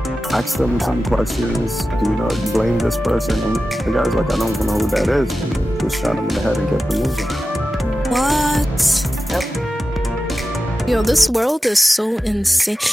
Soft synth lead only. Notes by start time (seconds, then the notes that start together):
Already playing: C5
1.55 A4
2.30 C5
2.79 D5
3.30 D5
3.80 C5
5.55 A4
6.30 C5
6.80 D5
7.30 D5
7.80 C5
9.55 A#4
10.29 D5
10.54 A#4
10.79 A4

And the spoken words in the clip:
asked him some questions. Do you know blame this person? And the guy's like, I don't even know who that is, and he just shot him in the head and kept him moving. What? Yep. Yo, this world is so insane.